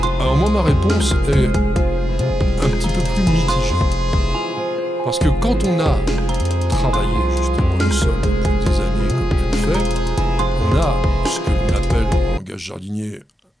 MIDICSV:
0, 0, Header, 1, 7, 480
1, 0, Start_track
1, 0, Key_signature, -4, "minor"
1, 0, Tempo, 431655
1, 36, Time_signature, 4, 2, 24, 8
1, 13764, End_track
2, 0, Start_track
2, 0, Title_t, "Synth bell"
2, 0, Program_c, 0, 98
2, 33, Note_on_c, 0, 84, 112
2, 950, Note_off_c, 0, 84, 0
2, 1001, Note_on_c, 0, 89, 88
2, 1914, Note_off_c, 0, 89, 0
2, 3158, Note_on_c, 0, 82, 73
2, 3385, Note_off_c, 0, 82, 0
2, 3874, Note_on_c, 0, 84, 115
2, 4790, Note_off_c, 0, 84, 0
2, 4832, Note_on_c, 0, 80, 84
2, 5749, Note_off_c, 0, 80, 0
2, 6994, Note_on_c, 0, 82, 80
2, 7223, Note_off_c, 0, 82, 0
2, 7709, Note_on_c, 0, 84, 110
2, 8628, Note_off_c, 0, 84, 0
2, 8680, Note_on_c, 0, 89, 90
2, 9593, Note_off_c, 0, 89, 0
2, 10837, Note_on_c, 0, 82, 73
2, 11065, Note_off_c, 0, 82, 0
2, 11555, Note_on_c, 0, 84, 108
2, 12471, Note_off_c, 0, 84, 0
2, 12512, Note_on_c, 0, 80, 84
2, 13429, Note_off_c, 0, 80, 0
2, 13764, End_track
3, 0, Start_track
3, 0, Title_t, "Clean electric guitar"
3, 0, Program_c, 1, 27
3, 0, Note_on_c, 1, 72, 87
3, 0, Note_on_c, 1, 80, 87
3, 36, Note_on_c, 1, 65, 100
3, 263, Note_off_c, 1, 72, 0
3, 277, Note_on_c, 1, 72, 83
3, 983, Note_off_c, 1, 65, 0
3, 996, Note_off_c, 1, 80, 0
3, 996, Note_on_c, 1, 65, 92
3, 1462, Note_off_c, 1, 72, 0
3, 1476, Note_on_c, 1, 72, 88
3, 1716, Note_on_c, 1, 80, 81
3, 1943, Note_off_c, 1, 65, 0
3, 1956, Note_off_c, 1, 72, 0
3, 1956, Note_off_c, 1, 80, 0
3, 1956, Note_on_c, 1, 65, 92
3, 2196, Note_on_c, 1, 72, 78
3, 2903, Note_off_c, 1, 65, 0
3, 2916, Note_on_c, 1, 65, 87
3, 3383, Note_off_c, 1, 72, 0
3, 3396, Note_on_c, 1, 72, 90
3, 3637, Note_on_c, 1, 80, 84
3, 3876, Note_on_c, 1, 68, 102
3, 4103, Note_off_c, 1, 72, 0
3, 4116, Note_off_c, 1, 65, 0
3, 4117, Note_on_c, 1, 72, 82
3, 4836, Note_off_c, 1, 80, 0
3, 4837, Note_on_c, 1, 65, 87
3, 5076, Note_off_c, 1, 68, 0
3, 5303, Note_off_c, 1, 72, 0
3, 5317, Note_on_c, 1, 72, 90
3, 5557, Note_on_c, 1, 80, 84
3, 5783, Note_off_c, 1, 65, 0
3, 5796, Note_off_c, 1, 72, 0
3, 5796, Note_off_c, 1, 80, 0
3, 5797, Note_on_c, 1, 65, 90
3, 6036, Note_on_c, 1, 72, 84
3, 6743, Note_off_c, 1, 65, 0
3, 6756, Note_on_c, 1, 65, 84
3, 7223, Note_off_c, 1, 72, 0
3, 7236, Note_on_c, 1, 72, 85
3, 7475, Note_on_c, 1, 80, 90
3, 7703, Note_off_c, 1, 65, 0
3, 7716, Note_on_c, 1, 65, 97
3, 7942, Note_off_c, 1, 72, 0
3, 7955, Note_on_c, 1, 72, 80
3, 8661, Note_off_c, 1, 65, 0
3, 8674, Note_on_c, 1, 65, 92
3, 8675, Note_off_c, 1, 80, 0
3, 9142, Note_off_c, 1, 72, 0
3, 9155, Note_on_c, 1, 72, 88
3, 9394, Note_on_c, 1, 80, 83
3, 9621, Note_off_c, 1, 65, 0
3, 9634, Note_on_c, 1, 65, 93
3, 9635, Note_off_c, 1, 72, 0
3, 9635, Note_off_c, 1, 80, 0
3, 9874, Note_on_c, 1, 72, 82
3, 10581, Note_off_c, 1, 65, 0
3, 10595, Note_on_c, 1, 65, 87
3, 11062, Note_off_c, 1, 72, 0
3, 11075, Note_on_c, 1, 72, 90
3, 11316, Note_on_c, 1, 80, 83
3, 11557, Note_on_c, 1, 68, 106
3, 11783, Note_off_c, 1, 72, 0
3, 11795, Note_off_c, 1, 65, 0
3, 11797, Note_on_c, 1, 72, 81
3, 12516, Note_off_c, 1, 80, 0
3, 12516, Note_on_c, 1, 65, 87
3, 12756, Note_off_c, 1, 68, 0
3, 12983, Note_off_c, 1, 72, 0
3, 12996, Note_on_c, 1, 72, 92
3, 13237, Note_on_c, 1, 80, 81
3, 13463, Note_off_c, 1, 65, 0
3, 13476, Note_off_c, 1, 72, 0
3, 13476, Note_off_c, 1, 80, 0
3, 13476, Note_on_c, 1, 65, 88
3, 13716, Note_on_c, 1, 72, 83
3, 13764, Note_off_c, 1, 65, 0
3, 13764, Note_off_c, 1, 72, 0
3, 13764, End_track
4, 0, Start_track
4, 0, Title_t, "Steel-string acoustic guitar"
4, 0, Program_c, 2, 25
4, 40, Note_on_c, 2, 65, 108
4, 48, Note_on_c, 2, 53, 84
4, 262, Note_off_c, 2, 65, 0
4, 267, Note_off_c, 2, 53, 0
4, 274, Note_on_c, 2, 65, 89
4, 283, Note_on_c, 2, 53, 66
4, 726, Note_off_c, 2, 65, 0
4, 731, Note_off_c, 2, 53, 0
4, 762, Note_on_c, 2, 67, 88
4, 771, Note_on_c, 2, 55, 73
4, 984, Note_off_c, 2, 67, 0
4, 988, Note_off_c, 2, 55, 0
4, 999, Note_on_c, 2, 68, 98
4, 1008, Note_on_c, 2, 56, 74
4, 1222, Note_off_c, 2, 68, 0
4, 1227, Note_off_c, 2, 56, 0
4, 1237, Note_on_c, 2, 70, 90
4, 1246, Note_on_c, 2, 58, 64
4, 1461, Note_off_c, 2, 70, 0
4, 1465, Note_off_c, 2, 58, 0
4, 1483, Note_on_c, 2, 68, 89
4, 1492, Note_on_c, 2, 56, 73
4, 1704, Note_off_c, 2, 68, 0
4, 1709, Note_off_c, 2, 56, 0
4, 1720, Note_on_c, 2, 68, 82
4, 1728, Note_on_c, 2, 56, 62
4, 1942, Note_off_c, 2, 68, 0
4, 1947, Note_off_c, 2, 56, 0
4, 1957, Note_on_c, 2, 65, 106
4, 1966, Note_on_c, 2, 53, 90
4, 2295, Note_off_c, 2, 65, 0
4, 2299, Note_off_c, 2, 53, 0
4, 2318, Note_on_c, 2, 64, 80
4, 2326, Note_on_c, 2, 52, 57
4, 2429, Note_off_c, 2, 64, 0
4, 2433, Note_off_c, 2, 52, 0
4, 2435, Note_on_c, 2, 65, 78
4, 2444, Note_on_c, 2, 53, 70
4, 2660, Note_off_c, 2, 65, 0
4, 2665, Note_off_c, 2, 53, 0
4, 2681, Note_on_c, 2, 67, 81
4, 2690, Note_on_c, 2, 55, 60
4, 2903, Note_off_c, 2, 67, 0
4, 2908, Note_off_c, 2, 55, 0
4, 2921, Note_on_c, 2, 68, 83
4, 2931, Note_on_c, 2, 56, 59
4, 3143, Note_off_c, 2, 68, 0
4, 3148, Note_off_c, 2, 56, 0
4, 3154, Note_on_c, 2, 65, 81
4, 3163, Note_on_c, 2, 53, 65
4, 3606, Note_off_c, 2, 65, 0
4, 3611, Note_off_c, 2, 53, 0
4, 3641, Note_on_c, 2, 64, 86
4, 3651, Note_on_c, 2, 52, 65
4, 3863, Note_off_c, 2, 64, 0
4, 3868, Note_off_c, 2, 52, 0
4, 3874, Note_on_c, 2, 65, 110
4, 3883, Note_on_c, 2, 53, 92
4, 4099, Note_off_c, 2, 65, 0
4, 4104, Note_off_c, 2, 53, 0
4, 4113, Note_on_c, 2, 65, 76
4, 4121, Note_on_c, 2, 53, 65
4, 4565, Note_off_c, 2, 65, 0
4, 4570, Note_off_c, 2, 53, 0
4, 4598, Note_on_c, 2, 64, 79
4, 4607, Note_on_c, 2, 52, 68
4, 5048, Note_off_c, 2, 64, 0
4, 5053, Note_off_c, 2, 52, 0
4, 5073, Note_on_c, 2, 65, 76
4, 5082, Note_on_c, 2, 53, 65
4, 5751, Note_off_c, 2, 65, 0
4, 5756, Note_off_c, 2, 53, 0
4, 5796, Note_on_c, 2, 65, 105
4, 5804, Note_on_c, 2, 53, 89
4, 6134, Note_off_c, 2, 65, 0
4, 6139, Note_off_c, 2, 53, 0
4, 6152, Note_on_c, 2, 64, 72
4, 6160, Note_on_c, 2, 52, 59
4, 6266, Note_off_c, 2, 64, 0
4, 6270, Note_off_c, 2, 52, 0
4, 6273, Note_on_c, 2, 65, 91
4, 6282, Note_on_c, 2, 53, 70
4, 6499, Note_off_c, 2, 65, 0
4, 6503, Note_off_c, 2, 53, 0
4, 6513, Note_on_c, 2, 67, 74
4, 6521, Note_on_c, 2, 55, 65
4, 6739, Note_off_c, 2, 67, 0
4, 6743, Note_off_c, 2, 55, 0
4, 6763, Note_on_c, 2, 68, 85
4, 6770, Note_on_c, 2, 56, 62
4, 6984, Note_off_c, 2, 68, 0
4, 6988, Note_off_c, 2, 56, 0
4, 6994, Note_on_c, 2, 65, 81
4, 7003, Note_on_c, 2, 53, 64
4, 7446, Note_off_c, 2, 65, 0
4, 7451, Note_off_c, 2, 53, 0
4, 7476, Note_on_c, 2, 64, 91
4, 7485, Note_on_c, 2, 52, 64
4, 7700, Note_off_c, 2, 64, 0
4, 7705, Note_off_c, 2, 52, 0
4, 7721, Note_on_c, 2, 65, 104
4, 7731, Note_on_c, 2, 53, 83
4, 7940, Note_off_c, 2, 65, 0
4, 7948, Note_off_c, 2, 53, 0
4, 7953, Note_on_c, 2, 65, 89
4, 7963, Note_on_c, 2, 53, 66
4, 8406, Note_off_c, 2, 65, 0
4, 8411, Note_off_c, 2, 53, 0
4, 8441, Note_on_c, 2, 67, 90
4, 8451, Note_on_c, 2, 55, 73
4, 8663, Note_off_c, 2, 67, 0
4, 8668, Note_off_c, 2, 55, 0
4, 8677, Note_on_c, 2, 68, 99
4, 8686, Note_on_c, 2, 56, 75
4, 8901, Note_off_c, 2, 68, 0
4, 8906, Note_off_c, 2, 56, 0
4, 8915, Note_on_c, 2, 70, 91
4, 8925, Note_on_c, 2, 58, 64
4, 9140, Note_off_c, 2, 70, 0
4, 9145, Note_off_c, 2, 58, 0
4, 9161, Note_on_c, 2, 68, 91
4, 9169, Note_on_c, 2, 56, 72
4, 9383, Note_off_c, 2, 68, 0
4, 9387, Note_off_c, 2, 56, 0
4, 9395, Note_on_c, 2, 68, 84
4, 9404, Note_on_c, 2, 56, 66
4, 9620, Note_off_c, 2, 68, 0
4, 9625, Note_off_c, 2, 56, 0
4, 9634, Note_on_c, 2, 65, 106
4, 9643, Note_on_c, 2, 53, 86
4, 9973, Note_off_c, 2, 65, 0
4, 9978, Note_off_c, 2, 53, 0
4, 9995, Note_on_c, 2, 64, 80
4, 10003, Note_on_c, 2, 52, 58
4, 10108, Note_off_c, 2, 64, 0
4, 10112, Note_off_c, 2, 52, 0
4, 10113, Note_on_c, 2, 65, 82
4, 10122, Note_on_c, 2, 53, 67
4, 10339, Note_off_c, 2, 65, 0
4, 10343, Note_off_c, 2, 53, 0
4, 10357, Note_on_c, 2, 67, 81
4, 10367, Note_on_c, 2, 55, 62
4, 10581, Note_off_c, 2, 67, 0
4, 10586, Note_off_c, 2, 55, 0
4, 10600, Note_on_c, 2, 68, 84
4, 10609, Note_on_c, 2, 56, 61
4, 10823, Note_off_c, 2, 68, 0
4, 10827, Note_off_c, 2, 56, 0
4, 10832, Note_on_c, 2, 65, 77
4, 10841, Note_on_c, 2, 53, 65
4, 11285, Note_off_c, 2, 65, 0
4, 11290, Note_off_c, 2, 53, 0
4, 11319, Note_on_c, 2, 64, 89
4, 11328, Note_on_c, 2, 52, 67
4, 11542, Note_off_c, 2, 64, 0
4, 11547, Note_off_c, 2, 52, 0
4, 11554, Note_on_c, 2, 65, 107
4, 11564, Note_on_c, 2, 53, 90
4, 11779, Note_off_c, 2, 65, 0
4, 11784, Note_off_c, 2, 53, 0
4, 11793, Note_on_c, 2, 65, 75
4, 11801, Note_on_c, 2, 53, 70
4, 12245, Note_off_c, 2, 65, 0
4, 12250, Note_off_c, 2, 53, 0
4, 12279, Note_on_c, 2, 64, 79
4, 12287, Note_on_c, 2, 52, 67
4, 12728, Note_off_c, 2, 64, 0
4, 12733, Note_off_c, 2, 52, 0
4, 12754, Note_on_c, 2, 65, 78
4, 12763, Note_on_c, 2, 53, 64
4, 13432, Note_off_c, 2, 65, 0
4, 13436, Note_off_c, 2, 53, 0
4, 13476, Note_on_c, 2, 65, 106
4, 13486, Note_on_c, 2, 53, 90
4, 13764, Note_off_c, 2, 53, 0
4, 13764, Note_off_c, 2, 65, 0
4, 13764, End_track
5, 0, Start_track
5, 0, Title_t, "Brass ensemble"
5, 0, Program_c, 3, 61
5, 0, Note_on_c, 3, 48, 81
5, 0, Note_on_c, 3, 56, 76
5, 0, Note_on_c, 3, 68, 90
5, 1912, Note_off_c, 3, 48, 0
5, 1912, Note_off_c, 3, 56, 0
5, 1912, Note_off_c, 3, 68, 0
5, 1958, Note_on_c, 3, 48, 83
5, 1958, Note_on_c, 3, 56, 76
5, 1959, Note_on_c, 3, 68, 95
5, 5606, Note_off_c, 3, 48, 0
5, 5606, Note_off_c, 3, 56, 0
5, 5606, Note_off_c, 3, 68, 0
5, 5795, Note_on_c, 3, 56, 77
5, 5796, Note_on_c, 3, 48, 80
5, 5796, Note_on_c, 3, 68, 93
5, 13431, Note_off_c, 3, 56, 0
5, 13475, Note_on_c, 3, 56, 74
5, 13764, Note_off_c, 3, 48, 0
5, 13764, Note_off_c, 3, 56, 0
5, 13764, Note_off_c, 3, 68, 0
5, 13764, End_track
6, 0, Start_track
6, 0, Title_t, "808-style bass"
6, 0, Program_c, 4, 38
6, 0, Note_on_c, 4, 29, 108
6, 276, Note_on_c, 4, 36, 99
6, 293, Note_off_c, 4, 29, 0
6, 732, Note_off_c, 4, 36, 0
6, 755, Note_on_c, 4, 41, 107
6, 1117, Note_on_c, 4, 36, 106
6, 1133, Note_off_c, 4, 41, 0
6, 1230, Note_off_c, 4, 36, 0
6, 1237, Note_on_c, 4, 29, 110
6, 1467, Note_off_c, 4, 29, 0
6, 1476, Note_on_c, 4, 29, 108
6, 1706, Note_off_c, 4, 29, 0
6, 1717, Note_on_c, 4, 29, 103
6, 1947, Note_off_c, 4, 29, 0
6, 1957, Note_on_c, 4, 29, 107
6, 2435, Note_on_c, 4, 48, 103
6, 2452, Note_off_c, 4, 29, 0
6, 2556, Note_on_c, 4, 29, 100
6, 2572, Note_off_c, 4, 48, 0
6, 2670, Note_off_c, 4, 29, 0
6, 2676, Note_on_c, 4, 28, 107
6, 3597, Note_off_c, 4, 28, 0
6, 3635, Note_on_c, 4, 29, 104
6, 4115, Note_on_c, 4, 41, 97
6, 4132, Note_off_c, 4, 29, 0
6, 4229, Note_off_c, 4, 41, 0
6, 4235, Note_on_c, 4, 29, 103
6, 4581, Note_off_c, 4, 29, 0
6, 4594, Note_on_c, 4, 29, 107
6, 4825, Note_off_c, 4, 29, 0
6, 5795, Note_on_c, 4, 29, 105
6, 6035, Note_on_c, 4, 32, 98
6, 6052, Note_off_c, 4, 29, 0
6, 6263, Note_off_c, 4, 32, 0
6, 6515, Note_on_c, 4, 29, 112
6, 7116, Note_on_c, 4, 41, 102
6, 7132, Note_off_c, 4, 29, 0
6, 7458, Note_off_c, 4, 41, 0
6, 7476, Note_on_c, 4, 29, 109
6, 7955, Note_on_c, 4, 36, 101
6, 7972, Note_off_c, 4, 29, 0
6, 8411, Note_off_c, 4, 36, 0
6, 8434, Note_on_c, 4, 41, 110
6, 8796, Note_on_c, 4, 36, 101
6, 8812, Note_off_c, 4, 41, 0
6, 8910, Note_off_c, 4, 36, 0
6, 8915, Note_on_c, 4, 29, 109
6, 9146, Note_off_c, 4, 29, 0
6, 9154, Note_on_c, 4, 29, 101
6, 9385, Note_off_c, 4, 29, 0
6, 9395, Note_on_c, 4, 29, 105
6, 9626, Note_off_c, 4, 29, 0
6, 9635, Note_on_c, 4, 29, 109
6, 10114, Note_on_c, 4, 48, 101
6, 10131, Note_off_c, 4, 29, 0
6, 10234, Note_on_c, 4, 29, 100
6, 10251, Note_off_c, 4, 48, 0
6, 10349, Note_off_c, 4, 29, 0
6, 10354, Note_on_c, 4, 28, 105
6, 11277, Note_off_c, 4, 28, 0
6, 11315, Note_on_c, 4, 29, 111
6, 11795, Note_on_c, 4, 41, 99
6, 11812, Note_off_c, 4, 29, 0
6, 11909, Note_off_c, 4, 41, 0
6, 11916, Note_on_c, 4, 29, 103
6, 12261, Note_off_c, 4, 29, 0
6, 12274, Note_on_c, 4, 29, 108
6, 12505, Note_off_c, 4, 29, 0
6, 12756, Note_on_c, 4, 29, 110
6, 12986, Note_off_c, 4, 29, 0
6, 12996, Note_on_c, 4, 29, 104
6, 13226, Note_off_c, 4, 29, 0
6, 13236, Note_on_c, 4, 29, 105
6, 13466, Note_off_c, 4, 29, 0
6, 13476, Note_on_c, 4, 29, 111
6, 13716, Note_on_c, 4, 32, 101
6, 13732, Note_off_c, 4, 29, 0
6, 13764, Note_off_c, 4, 32, 0
6, 13764, End_track
7, 0, Start_track
7, 0, Title_t, "Drums"
7, 35, Note_on_c, 9, 42, 80
7, 146, Note_off_c, 9, 42, 0
7, 516, Note_on_c, 9, 42, 80
7, 628, Note_off_c, 9, 42, 0
7, 755, Note_on_c, 9, 36, 95
7, 866, Note_off_c, 9, 36, 0
7, 996, Note_on_c, 9, 38, 125
7, 997, Note_on_c, 9, 42, 74
7, 1108, Note_off_c, 9, 38, 0
7, 1108, Note_off_c, 9, 42, 0
7, 1116, Note_on_c, 9, 37, 100
7, 1227, Note_off_c, 9, 37, 0
7, 1237, Note_on_c, 9, 36, 94
7, 1348, Note_off_c, 9, 36, 0
7, 1476, Note_on_c, 9, 36, 85
7, 1479, Note_on_c, 9, 42, 84
7, 1587, Note_off_c, 9, 36, 0
7, 1590, Note_off_c, 9, 42, 0
7, 1717, Note_on_c, 9, 36, 95
7, 1717, Note_on_c, 9, 42, 90
7, 1828, Note_off_c, 9, 36, 0
7, 1828, Note_off_c, 9, 42, 0
7, 1957, Note_on_c, 9, 36, 120
7, 1958, Note_on_c, 9, 42, 84
7, 2068, Note_off_c, 9, 36, 0
7, 2069, Note_off_c, 9, 42, 0
7, 2438, Note_on_c, 9, 42, 79
7, 2549, Note_off_c, 9, 42, 0
7, 2675, Note_on_c, 9, 36, 97
7, 2787, Note_off_c, 9, 36, 0
7, 2916, Note_on_c, 9, 38, 124
7, 2917, Note_on_c, 9, 42, 72
7, 3027, Note_off_c, 9, 38, 0
7, 3028, Note_off_c, 9, 42, 0
7, 3036, Note_on_c, 9, 37, 99
7, 3147, Note_off_c, 9, 37, 0
7, 3157, Note_on_c, 9, 42, 70
7, 3217, Note_off_c, 9, 42, 0
7, 3217, Note_on_c, 9, 42, 70
7, 3276, Note_off_c, 9, 42, 0
7, 3276, Note_on_c, 9, 42, 65
7, 3337, Note_off_c, 9, 42, 0
7, 3337, Note_on_c, 9, 42, 66
7, 3397, Note_off_c, 9, 42, 0
7, 3397, Note_on_c, 9, 42, 86
7, 3508, Note_off_c, 9, 42, 0
7, 3517, Note_on_c, 9, 42, 49
7, 3628, Note_off_c, 9, 42, 0
7, 3636, Note_on_c, 9, 42, 91
7, 3748, Note_off_c, 9, 42, 0
7, 3875, Note_on_c, 9, 42, 81
7, 3986, Note_off_c, 9, 42, 0
7, 4235, Note_on_c, 9, 36, 93
7, 4347, Note_off_c, 9, 36, 0
7, 4355, Note_on_c, 9, 42, 81
7, 4467, Note_off_c, 9, 42, 0
7, 4594, Note_on_c, 9, 36, 98
7, 4706, Note_off_c, 9, 36, 0
7, 5795, Note_on_c, 9, 36, 120
7, 5795, Note_on_c, 9, 42, 84
7, 5906, Note_off_c, 9, 36, 0
7, 5906, Note_off_c, 9, 42, 0
7, 6275, Note_on_c, 9, 42, 81
7, 6386, Note_off_c, 9, 42, 0
7, 6515, Note_on_c, 9, 36, 97
7, 6626, Note_off_c, 9, 36, 0
7, 6754, Note_on_c, 9, 38, 127
7, 6755, Note_on_c, 9, 42, 74
7, 6866, Note_off_c, 9, 38, 0
7, 6866, Note_off_c, 9, 42, 0
7, 6874, Note_on_c, 9, 37, 103
7, 6985, Note_off_c, 9, 37, 0
7, 6995, Note_on_c, 9, 42, 71
7, 7055, Note_off_c, 9, 42, 0
7, 7055, Note_on_c, 9, 42, 72
7, 7115, Note_off_c, 9, 42, 0
7, 7115, Note_on_c, 9, 42, 67
7, 7176, Note_off_c, 9, 42, 0
7, 7176, Note_on_c, 9, 42, 70
7, 7236, Note_off_c, 9, 42, 0
7, 7236, Note_on_c, 9, 42, 86
7, 7347, Note_off_c, 9, 42, 0
7, 7356, Note_on_c, 9, 42, 51
7, 7467, Note_off_c, 9, 42, 0
7, 7475, Note_on_c, 9, 42, 92
7, 7586, Note_off_c, 9, 42, 0
7, 7715, Note_on_c, 9, 42, 83
7, 7826, Note_off_c, 9, 42, 0
7, 8195, Note_on_c, 9, 42, 81
7, 8307, Note_off_c, 9, 42, 0
7, 8434, Note_on_c, 9, 36, 98
7, 8545, Note_off_c, 9, 36, 0
7, 8673, Note_on_c, 9, 38, 125
7, 8674, Note_on_c, 9, 42, 72
7, 8785, Note_off_c, 9, 38, 0
7, 8785, Note_off_c, 9, 42, 0
7, 8794, Note_on_c, 9, 37, 97
7, 8905, Note_off_c, 9, 37, 0
7, 8915, Note_on_c, 9, 36, 94
7, 9026, Note_off_c, 9, 36, 0
7, 9154, Note_on_c, 9, 36, 83
7, 9157, Note_on_c, 9, 42, 83
7, 9266, Note_off_c, 9, 36, 0
7, 9269, Note_off_c, 9, 42, 0
7, 9395, Note_on_c, 9, 36, 95
7, 9395, Note_on_c, 9, 42, 90
7, 9506, Note_off_c, 9, 36, 0
7, 9506, Note_off_c, 9, 42, 0
7, 9635, Note_on_c, 9, 36, 126
7, 9635, Note_on_c, 9, 42, 82
7, 9746, Note_off_c, 9, 36, 0
7, 9746, Note_off_c, 9, 42, 0
7, 10116, Note_on_c, 9, 42, 81
7, 10227, Note_off_c, 9, 42, 0
7, 10354, Note_on_c, 9, 36, 94
7, 10466, Note_off_c, 9, 36, 0
7, 10595, Note_on_c, 9, 38, 127
7, 10596, Note_on_c, 9, 42, 74
7, 10706, Note_off_c, 9, 38, 0
7, 10707, Note_off_c, 9, 42, 0
7, 10715, Note_on_c, 9, 37, 97
7, 10826, Note_off_c, 9, 37, 0
7, 10835, Note_on_c, 9, 42, 71
7, 10896, Note_off_c, 9, 42, 0
7, 10896, Note_on_c, 9, 42, 72
7, 10955, Note_off_c, 9, 42, 0
7, 10955, Note_on_c, 9, 42, 69
7, 11016, Note_off_c, 9, 42, 0
7, 11016, Note_on_c, 9, 42, 67
7, 11076, Note_off_c, 9, 42, 0
7, 11076, Note_on_c, 9, 42, 84
7, 11187, Note_off_c, 9, 42, 0
7, 11196, Note_on_c, 9, 42, 50
7, 11307, Note_off_c, 9, 42, 0
7, 11315, Note_on_c, 9, 42, 91
7, 11427, Note_off_c, 9, 42, 0
7, 11555, Note_on_c, 9, 42, 81
7, 11667, Note_off_c, 9, 42, 0
7, 11916, Note_on_c, 9, 36, 95
7, 12027, Note_off_c, 9, 36, 0
7, 12036, Note_on_c, 9, 42, 84
7, 12147, Note_off_c, 9, 42, 0
7, 12274, Note_on_c, 9, 36, 98
7, 12385, Note_off_c, 9, 36, 0
7, 12515, Note_on_c, 9, 37, 76
7, 12515, Note_on_c, 9, 38, 124
7, 12516, Note_on_c, 9, 42, 74
7, 12626, Note_off_c, 9, 37, 0
7, 12626, Note_off_c, 9, 38, 0
7, 12627, Note_off_c, 9, 42, 0
7, 12635, Note_on_c, 9, 37, 96
7, 12746, Note_off_c, 9, 37, 0
7, 12756, Note_on_c, 9, 36, 92
7, 12867, Note_off_c, 9, 36, 0
7, 12995, Note_on_c, 9, 36, 86
7, 12997, Note_on_c, 9, 42, 72
7, 13077, Note_off_c, 9, 42, 0
7, 13077, Note_on_c, 9, 42, 68
7, 13106, Note_off_c, 9, 36, 0
7, 13158, Note_off_c, 9, 42, 0
7, 13158, Note_on_c, 9, 42, 70
7, 13236, Note_on_c, 9, 36, 94
7, 13237, Note_off_c, 9, 42, 0
7, 13237, Note_on_c, 9, 42, 89
7, 13347, Note_off_c, 9, 36, 0
7, 13348, Note_off_c, 9, 42, 0
7, 13476, Note_on_c, 9, 36, 120
7, 13476, Note_on_c, 9, 42, 85
7, 13587, Note_off_c, 9, 36, 0
7, 13587, Note_off_c, 9, 42, 0
7, 13764, End_track
0, 0, End_of_file